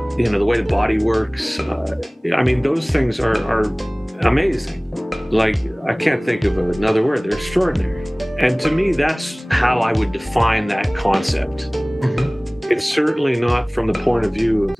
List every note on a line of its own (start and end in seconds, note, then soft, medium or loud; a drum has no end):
0.00 0.23 C#2 loud
0.00 0.58 E3 medium
0.00 0.59 B3 medium
0.00 0.60 C#4 medium
0.00 0.60 D#4 medium
0.00 0.61 G#4 medium
0.00 0.65 B4 medium
0.10 shaker soft
0.25 0.68 A#1 medium
0.25 closed hi-hat medium
0.25 shaker medium
0.54 shaker soft
0.66 1.38 C2 loud
0.66 1.27 D#3 medium
0.66 1.28 A#3 medium
0.66 0.70 A4 medium
0.66 kick loud
0.70 1.28 C4 medium
0.70 1.29 D4 medium
0.70 2.43 G4 medium
0.70 1.30 G4 medium
0.70 shaker medium
0.99 shaker soft
1.14 closed hi-hat medium
1.14 shaker soft
1.39 2.33 A#3 medium
1.39 2.33 C4 medium
1.39 2.32 D#4 medium
1.39 shaker soft
1.44 2.34 D4 medium
1.44 2.35 A#4 medium
1.58 2.00 D2 loud
1.58 cross-stick loud
1.58 shaker medium
1.86 shaker medium
2.03 closed hi-hat medium
2.03 shaker soft
2.44 3.33 D#3 medium
2.44 3.31 A#3 medium
2.44 3.35 C4 medium
2.44 kick medium
2.44 shaker medium
2.48 3.36 D4 medium
2.48 3.35 G4 medium
2.76 shaker soft
2.89 kick medium
2.89 closed hi-hat medium
2.89 shaker soft
3.19 3.34 A#1 medium
3.19 shaker medium
3.32 3.76 F#1 loud
3.32 4.11 F#3 loud
3.32 4.12 A#3 medium
3.32 4.12 C#4 medium
3.32 4.13 E4 medium
3.32 cross-stick loud
3.32 shaker medium
3.37 3.44 G4 medium
3.44 4.17 G#4 medium
3.64 shaker medium
3.79 4.06 G#1 medium
3.79 5.96 C5 loud
3.79 closed hi-hat medium
3.79 shaker medium
4.08 shaker soft
4.20 4.91 F1 loud
4.20 4.80 F3 medium
4.20 7.72 F3 medium
4.20 4.81 A3 medium
4.20 4.81 C4 medium
4.20 7.72 D#4 medium
4.20 7.72 G4 medium
4.20 7.72 A4 medium
4.20 kick loud
4.20 shaker medium
4.25 4.82 D#4 medium
4.25 4.83 G4 medium
4.53 shaker medium
4.67 closed hi-hat medium
4.67 shaker soft
4.92 5.85 F3 medium
4.92 5.86 A3 medium
4.92 5.86 C4 medium
4.92 shaker soft
4.97 5.87 D#4 medium
4.97 5.88 A4 medium
5.11 5.53 D#1 medium
5.11 cross-stick loud
5.11 shaker medium
5.39 shaker soft
5.54 kick medium
5.54 closed hi-hat medium
5.54 shaker soft
5.96 7.50 F3 medium
5.96 7.50 A3 medium
5.96 7.51 C4 medium
5.96 6.41 A4 medium
5.96 shaker medium
6.01 7.52 D#4 medium
6.01 7.52 F4 medium
6.28 shaker soft
6.42 6.85 D1 loud
6.42 6.89 G4 medium
6.42 kick medium
6.42 closed hi-hat medium
6.42 shaker medium
6.73 shaker soft
6.87 7.32 A4 medium
6.87 cross-stick loud
6.87 shaker medium
7.16 shaker soft
7.31 7.77 D#1 loud
7.31 8.16 C5 loud
7.31 closed hi-hat medium
7.31 shaker medium
7.61 shaker soft
7.73 8.44 F1 loud
7.73 11.25 D3 medium
7.73 8.33 F3 medium
7.73 11.25 F3 medium
7.73 8.33 A3 medium
7.73 8.34 C4 medium
7.73 kick loud
7.73 shaker medium
7.77 8.35 D4 medium
7.77 8.36 A4 medium
8.05 shaker medium
8.20 8.63 D5 loud
8.20 closed hi-hat medium
8.20 shaker soft
8.47 9.39 F3 medium
8.47 9.39 A3 medium
8.47 9.40 C4 medium
8.47 shaker soft
8.51 9.41 D4 medium
8.51 8.55 G4 medium
8.59 9.45 A4 medium
8.64 9.06 F1 medium
8.64 10.41 C5 medium
8.64 cross-stick loud
8.64 shaker medium
8.93 shaker soft
9.09 closed hi-hat medium
9.09 shaker soft
9.38 shaker soft
9.51 11.05 D3 medium
9.51 11.03 F3 medium
9.51 11.03 A3 medium
9.51 11.04 C4 medium
9.51 kick medium
9.51 shaker medium
9.56 11.06 A4 medium
9.81 shaker soft
9.95 10.23 A5 medium
9.95 kick medium
9.95 closed hi-hat medium
9.95 shaker soft
10.25 10.40 G1 medium
10.25 10.40 G5 medium
10.25 shaker soft
10.40 10.86 C5 loud
10.40 10.68 F5 medium
10.40 kick medium
10.40 shaker medium
10.69 11.26 D#5 medium
10.69 shaker soft
10.84 11.12 F1 medium
10.84 11.70 A#4 loud
10.84 kick medium
10.84 closed hi-hat medium
10.84 shaker soft
11.14 snare medium
11.26 11.97 C2 medium
11.26 11.66 D#3 medium
11.26 11.67 A#3 medium
11.26 11.68 C4 medium
11.26 kick loud
11.26 shaker medium
11.30 11.68 D4 medium
11.30 11.69 G4 medium
11.59 shaker soft
11.71 11.96 D#3 medium
11.71 11.96 A#3 medium
11.71 11.97 C4 medium
11.71 12.63 A4 loud
11.71 closed hi-hat medium
11.71 shaker soft
11.75 11.98 D4 medium
11.75 11.98 G4 medium
12.00 13.44 D#3 medium
12.00 13.44 A#3 medium
12.00 13.45 C4 medium
12.00 13.45 D4 medium
12.00 shaker soft
12.05 13.46 G4 medium
12.17 12.59 A1 medium
12.17 cross-stick loud
12.17 shaker medium
12.46 shaker soft
12.62 13.03 G4 medium
12.62 closed hi-hat medium
12.62 shaker soft
13.07 14.68 A#4 medium
13.07 shaker medium
13.34 shaker soft
13.48 13.91 G1 medium
13.48 kick medium
13.48 closed hi-hat medium
13.48 shaker soft
13.92 14.35 F#1 loud
13.92 14.71 F#3 medium
13.92 14.71 A#3 medium
13.92 14.72 C#4 medium
13.92 cross-stick loud
13.92 shaker medium
13.96 14.73 E4 medium
13.96 14.73 G#4 medium
14.23 shaker soft
14.38 14.75 D#1 medium
14.38 closed hi-hat medium
14.38 shaker medium
14.68 14.75 G4 medium